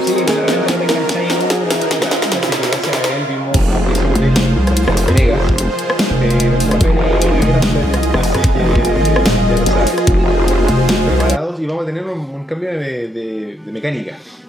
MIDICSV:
0, 0, Header, 1, 8, 480
1, 0, Start_track
1, 0, Tempo, 408163
1, 326, Time_signature, 4, 2, 24, 8
1, 13386, End_track
2, 0, Start_track
2, 0, Title_t, "Ambient pad"
2, 0, Program_c, 0, 92
2, 0, Note_on_c, 0, 44, 76
2, 0, Note_on_c, 0, 60, 79
2, 0, Note_on_c, 0, 70, 79
2, 0, Note_on_c, 0, 72, 73
2, 0, Note_on_c, 0, 75, 88
2, 323, Note_on_c, 0, 54, 80
2, 325, Note_off_c, 0, 44, 0
2, 2244, Note_off_c, 0, 54, 0
2, 2244, Note_on_c, 0, 58, 86
2, 2246, Note_off_c, 0, 72, 0
2, 2419, Note_on_c, 0, 63, 90
2, 2687, Note_on_c, 0, 68, 81
2, 3016, Note_off_c, 0, 75, 0
2, 3017, Note_off_c, 0, 60, 0
2, 3017, Note_off_c, 0, 70, 0
2, 3685, Note_off_c, 0, 58, 0
2, 3685, Note_off_c, 0, 63, 0
2, 3685, Note_off_c, 0, 68, 0
2, 4165, Note_on_c, 0, 65, 81
2, 4304, Note_on_c, 0, 75, 85
2, 4443, Note_on_c, 0, 70, 95
2, 4659, Note_on_c, 0, 80, 72
2, 13386, Note_off_c, 0, 65, 0
2, 13386, Note_off_c, 0, 70, 0
2, 13386, Note_off_c, 0, 75, 0
2, 13386, Note_off_c, 0, 80, 0
2, 13386, End_track
3, 0, Start_track
3, 0, Title_t, "Felt piano"
3, 0, Program_c, 1, 0
3, 0, Note_on_c, 1, 66, 87
3, 135, Note_off_c, 1, 66, 0
3, 325, Note_on_c, 1, 68, 96
3, 956, Note_off_c, 1, 68, 0
3, 1044, Note_on_c, 1, 70, 96
3, 1676, Note_off_c, 1, 70, 0
3, 1765, Note_on_c, 1, 68, 91
3, 2396, Note_off_c, 1, 68, 0
3, 2485, Note_on_c, 1, 65, 98
3, 3116, Note_off_c, 1, 65, 0
3, 13386, End_track
4, 0, Start_track
4, 0, Title_t, "Supersaw synth"
4, 0, Program_c, 2, 81
4, 0, Note_on_c, 2, 44, 81
4, 0, Note_on_c, 2, 51, 74
4, 0, Note_on_c, 2, 60, 72
4, 0, Note_on_c, 2, 68, 89
4, 287, Note_off_c, 2, 60, 0
4, 287, Note_off_c, 2, 68, 0
4, 306, Note_off_c, 2, 44, 0
4, 306, Note_off_c, 2, 51, 0
4, 324, Note_on_c, 2, 49, 73
4, 324, Note_on_c, 2, 54, 73
4, 324, Note_on_c, 2, 70, 90
4, 325, Note_on_c, 2, 42, 79
4, 2226, Note_off_c, 2, 42, 0
4, 2226, Note_off_c, 2, 54, 0
4, 2245, Note_on_c, 2, 46, 79
4, 2245, Note_on_c, 2, 53, 73
4, 3651, Note_off_c, 2, 49, 0
4, 3651, Note_off_c, 2, 70, 0
4, 3671, Note_off_c, 2, 46, 0
4, 3671, Note_off_c, 2, 53, 0
4, 4164, Note_on_c, 2, 53, 82
4, 4164, Note_on_c, 2, 68, 72
4, 4165, Note_on_c, 2, 65, 75
4, 4165, Note_on_c, 2, 72, 87
4, 7992, Note_off_c, 2, 72, 0
4, 8005, Note_on_c, 2, 75, 88
4, 11832, Note_off_c, 2, 75, 0
4, 11846, Note_on_c, 2, 72, 90
4, 13386, Note_off_c, 2, 53, 0
4, 13386, Note_off_c, 2, 65, 0
4, 13386, Note_off_c, 2, 68, 0
4, 13386, Note_off_c, 2, 72, 0
4, 13386, End_track
5, 0, Start_track
5, 0, Title_t, "Wobble bass"
5, 0, Program_c, 3, 39
5, 4886, Note_on_c, 3, 29, 96
5, 5348, Note_off_c, 3, 29, 0
5, 5366, Note_on_c, 3, 36, 97
5, 5714, Note_off_c, 3, 36, 0
5, 5974, Note_on_c, 3, 41, 96
5, 6193, Note_off_c, 3, 41, 0
5, 7174, Note_on_c, 3, 29, 98
5, 7988, Note_off_c, 3, 29, 0
5, 8725, Note_on_c, 3, 29, 96
5, 9188, Note_off_c, 3, 29, 0
5, 9206, Note_on_c, 3, 36, 95
5, 9554, Note_off_c, 3, 36, 0
5, 9815, Note_on_c, 3, 41, 96
5, 10034, Note_off_c, 3, 41, 0
5, 10535, Note_on_c, 3, 32, 99
5, 10868, Note_off_c, 3, 32, 0
5, 10886, Note_on_c, 3, 27, 99
5, 11348, Note_off_c, 3, 27, 0
5, 12567, Note_on_c, 3, 29, 97
5, 13028, Note_off_c, 3, 29, 0
5, 13046, Note_on_c, 3, 36, 96
5, 13386, Note_off_c, 3, 36, 0
5, 13386, End_track
6, 0, Start_track
6, 0, Title_t, "Wobble bass"
6, 0, Program_c, 4, 39
6, 4166, Note_on_c, 4, 29, 98
6, 4868, Note_off_c, 4, 29, 0
6, 5734, Note_on_c, 4, 29, 93
6, 5954, Note_off_c, 4, 29, 0
6, 6214, Note_on_c, 4, 29, 101
6, 6673, Note_off_c, 4, 29, 0
6, 8006, Note_on_c, 4, 29, 99
6, 8708, Note_off_c, 4, 29, 0
6, 9573, Note_on_c, 4, 29, 99
6, 9793, Note_off_c, 4, 29, 0
6, 10053, Note_on_c, 4, 29, 100
6, 10513, Note_off_c, 4, 29, 0
6, 11366, Note_on_c, 4, 30, 103
6, 11588, Note_off_c, 4, 30, 0
6, 11846, Note_on_c, 4, 29, 98
6, 12548, Note_off_c, 4, 29, 0
6, 13386, End_track
7, 0, Start_track
7, 0, Title_t, "Riser"
7, 0, Program_c, 5, 103
7, 0, Note_on_c, 5, 60, 74
7, 3685, Note_off_c, 5, 60, 0
7, 13386, End_track
8, 0, Start_track
8, 0, Title_t, "Drums"
8, 84, Note_on_c, 9, 46, 91
8, 202, Note_off_c, 9, 46, 0
8, 213, Note_on_c, 9, 42, 51
8, 324, Note_off_c, 9, 42, 0
8, 324, Note_on_c, 9, 38, 74
8, 324, Note_on_c, 9, 42, 77
8, 325, Note_on_c, 9, 36, 99
8, 442, Note_off_c, 9, 38, 0
8, 442, Note_off_c, 9, 42, 0
8, 443, Note_off_c, 9, 36, 0
8, 564, Note_on_c, 9, 38, 74
8, 681, Note_off_c, 9, 38, 0
8, 804, Note_on_c, 9, 38, 77
8, 804, Note_on_c, 9, 42, 78
8, 805, Note_on_c, 9, 36, 99
8, 922, Note_off_c, 9, 38, 0
8, 922, Note_off_c, 9, 42, 0
8, 923, Note_off_c, 9, 36, 0
8, 1045, Note_on_c, 9, 38, 81
8, 1045, Note_on_c, 9, 42, 52
8, 1162, Note_off_c, 9, 38, 0
8, 1162, Note_off_c, 9, 42, 0
8, 1285, Note_on_c, 9, 38, 81
8, 1285, Note_on_c, 9, 42, 78
8, 1286, Note_on_c, 9, 36, 102
8, 1402, Note_off_c, 9, 38, 0
8, 1402, Note_off_c, 9, 42, 0
8, 1403, Note_off_c, 9, 36, 0
8, 1525, Note_on_c, 9, 38, 81
8, 1643, Note_off_c, 9, 38, 0
8, 1654, Note_on_c, 9, 42, 52
8, 1765, Note_off_c, 9, 42, 0
8, 1765, Note_on_c, 9, 36, 94
8, 1765, Note_on_c, 9, 38, 90
8, 1765, Note_on_c, 9, 42, 80
8, 1883, Note_off_c, 9, 36, 0
8, 1883, Note_off_c, 9, 38, 0
8, 1883, Note_off_c, 9, 42, 0
8, 2005, Note_on_c, 9, 38, 92
8, 2005, Note_on_c, 9, 46, 97
8, 2122, Note_off_c, 9, 38, 0
8, 2122, Note_off_c, 9, 46, 0
8, 2134, Note_on_c, 9, 42, 53
8, 2245, Note_off_c, 9, 42, 0
8, 2245, Note_on_c, 9, 36, 97
8, 2245, Note_on_c, 9, 38, 92
8, 2245, Note_on_c, 9, 42, 82
8, 2363, Note_off_c, 9, 36, 0
8, 2363, Note_off_c, 9, 38, 0
8, 2363, Note_off_c, 9, 42, 0
8, 2374, Note_on_c, 9, 38, 85
8, 2485, Note_off_c, 9, 38, 0
8, 2485, Note_on_c, 9, 38, 95
8, 2603, Note_off_c, 9, 38, 0
8, 2614, Note_on_c, 9, 38, 87
8, 2725, Note_off_c, 9, 38, 0
8, 2725, Note_on_c, 9, 36, 100
8, 2725, Note_on_c, 9, 38, 97
8, 2725, Note_on_c, 9, 42, 80
8, 2843, Note_off_c, 9, 36, 0
8, 2843, Note_off_c, 9, 38, 0
8, 2843, Note_off_c, 9, 42, 0
8, 2854, Note_on_c, 9, 38, 83
8, 2966, Note_off_c, 9, 38, 0
8, 2966, Note_on_c, 9, 38, 102
8, 2966, Note_on_c, 9, 42, 54
8, 3083, Note_off_c, 9, 38, 0
8, 3083, Note_off_c, 9, 42, 0
8, 3095, Note_on_c, 9, 38, 89
8, 3205, Note_off_c, 9, 38, 0
8, 3205, Note_on_c, 9, 38, 101
8, 3205, Note_on_c, 9, 42, 81
8, 3206, Note_on_c, 9, 36, 104
8, 3323, Note_off_c, 9, 36, 0
8, 3323, Note_off_c, 9, 38, 0
8, 3323, Note_off_c, 9, 42, 0
8, 3334, Note_on_c, 9, 38, 92
8, 3446, Note_off_c, 9, 38, 0
8, 3446, Note_on_c, 9, 38, 106
8, 3564, Note_off_c, 9, 38, 0
8, 3575, Note_on_c, 9, 38, 91
8, 3575, Note_on_c, 9, 42, 54
8, 3692, Note_off_c, 9, 38, 0
8, 3692, Note_off_c, 9, 42, 0
8, 4166, Note_on_c, 9, 36, 117
8, 4166, Note_on_c, 9, 42, 83
8, 4166, Note_on_c, 9, 49, 102
8, 4283, Note_off_c, 9, 36, 0
8, 4283, Note_off_c, 9, 42, 0
8, 4283, Note_off_c, 9, 49, 0
8, 4646, Note_on_c, 9, 42, 83
8, 4764, Note_off_c, 9, 42, 0
8, 4886, Note_on_c, 9, 42, 56
8, 5003, Note_off_c, 9, 42, 0
8, 5125, Note_on_c, 9, 38, 120
8, 5125, Note_on_c, 9, 42, 82
8, 5243, Note_off_c, 9, 38, 0
8, 5243, Note_off_c, 9, 42, 0
8, 5494, Note_on_c, 9, 37, 51
8, 5494, Note_on_c, 9, 42, 55
8, 5606, Note_off_c, 9, 42, 0
8, 5606, Note_on_c, 9, 42, 85
8, 5612, Note_off_c, 9, 37, 0
8, 5723, Note_off_c, 9, 42, 0
8, 5734, Note_on_c, 9, 37, 77
8, 5845, Note_on_c, 9, 46, 97
8, 5852, Note_off_c, 9, 37, 0
8, 5963, Note_off_c, 9, 46, 0
8, 5974, Note_on_c, 9, 37, 51
8, 5974, Note_on_c, 9, 42, 57
8, 6085, Note_off_c, 9, 42, 0
8, 6085, Note_on_c, 9, 42, 83
8, 6086, Note_on_c, 9, 36, 124
8, 6092, Note_off_c, 9, 37, 0
8, 6203, Note_off_c, 9, 42, 0
8, 6204, Note_off_c, 9, 36, 0
8, 6455, Note_on_c, 9, 36, 61
8, 6566, Note_on_c, 9, 42, 86
8, 6572, Note_off_c, 9, 36, 0
8, 6684, Note_off_c, 9, 42, 0
8, 6806, Note_on_c, 9, 42, 55
8, 6923, Note_off_c, 9, 42, 0
8, 6935, Note_on_c, 9, 37, 78
8, 7046, Note_on_c, 9, 38, 124
8, 7046, Note_on_c, 9, 42, 84
8, 7052, Note_off_c, 9, 37, 0
8, 7163, Note_off_c, 9, 38, 0
8, 7163, Note_off_c, 9, 42, 0
8, 7414, Note_on_c, 9, 42, 55
8, 7526, Note_off_c, 9, 42, 0
8, 7526, Note_on_c, 9, 42, 84
8, 7643, Note_off_c, 9, 42, 0
8, 7765, Note_on_c, 9, 46, 95
8, 7883, Note_off_c, 9, 46, 0
8, 7894, Note_on_c, 9, 37, 52
8, 7894, Note_on_c, 9, 42, 57
8, 8005, Note_off_c, 9, 42, 0
8, 8005, Note_on_c, 9, 42, 82
8, 8006, Note_on_c, 9, 36, 126
8, 8012, Note_off_c, 9, 37, 0
8, 8123, Note_off_c, 9, 42, 0
8, 8124, Note_off_c, 9, 36, 0
8, 8486, Note_on_c, 9, 42, 80
8, 8603, Note_off_c, 9, 42, 0
8, 8726, Note_on_c, 9, 42, 55
8, 8844, Note_off_c, 9, 42, 0
8, 8965, Note_on_c, 9, 38, 123
8, 8965, Note_on_c, 9, 42, 82
8, 9083, Note_off_c, 9, 38, 0
8, 9083, Note_off_c, 9, 42, 0
8, 9334, Note_on_c, 9, 37, 53
8, 9334, Note_on_c, 9, 42, 55
8, 9445, Note_off_c, 9, 42, 0
8, 9445, Note_on_c, 9, 42, 81
8, 9451, Note_off_c, 9, 37, 0
8, 9562, Note_off_c, 9, 42, 0
8, 9573, Note_on_c, 9, 37, 79
8, 9684, Note_on_c, 9, 46, 91
8, 9691, Note_off_c, 9, 37, 0
8, 9802, Note_off_c, 9, 46, 0
8, 9813, Note_on_c, 9, 37, 52
8, 9813, Note_on_c, 9, 42, 54
8, 9925, Note_off_c, 9, 42, 0
8, 9925, Note_on_c, 9, 42, 77
8, 9926, Note_on_c, 9, 36, 122
8, 9931, Note_off_c, 9, 37, 0
8, 10042, Note_off_c, 9, 42, 0
8, 10044, Note_off_c, 9, 36, 0
8, 10295, Note_on_c, 9, 36, 63
8, 10405, Note_on_c, 9, 42, 78
8, 10412, Note_off_c, 9, 36, 0
8, 10522, Note_off_c, 9, 42, 0
8, 10645, Note_on_c, 9, 42, 53
8, 10763, Note_off_c, 9, 42, 0
8, 10773, Note_on_c, 9, 37, 82
8, 10884, Note_on_c, 9, 38, 120
8, 10884, Note_on_c, 9, 42, 79
8, 10891, Note_off_c, 9, 37, 0
8, 11002, Note_off_c, 9, 38, 0
8, 11002, Note_off_c, 9, 42, 0
8, 11253, Note_on_c, 9, 42, 51
8, 11364, Note_off_c, 9, 42, 0
8, 11364, Note_on_c, 9, 42, 79
8, 11482, Note_off_c, 9, 42, 0
8, 11604, Note_on_c, 9, 46, 90
8, 11722, Note_off_c, 9, 46, 0
8, 11733, Note_on_c, 9, 37, 55
8, 11733, Note_on_c, 9, 42, 53
8, 11845, Note_off_c, 9, 42, 0
8, 11845, Note_on_c, 9, 42, 79
8, 11846, Note_on_c, 9, 36, 118
8, 11851, Note_off_c, 9, 37, 0
8, 11962, Note_off_c, 9, 42, 0
8, 11964, Note_off_c, 9, 36, 0
8, 12325, Note_on_c, 9, 42, 76
8, 12442, Note_off_c, 9, 42, 0
8, 12565, Note_on_c, 9, 42, 50
8, 12682, Note_off_c, 9, 42, 0
8, 12805, Note_on_c, 9, 38, 122
8, 12805, Note_on_c, 9, 42, 77
8, 12922, Note_off_c, 9, 38, 0
8, 12922, Note_off_c, 9, 42, 0
8, 13174, Note_on_c, 9, 37, 57
8, 13174, Note_on_c, 9, 42, 51
8, 13284, Note_off_c, 9, 42, 0
8, 13284, Note_on_c, 9, 42, 78
8, 13292, Note_off_c, 9, 37, 0
8, 13386, Note_off_c, 9, 42, 0
8, 13386, End_track
0, 0, End_of_file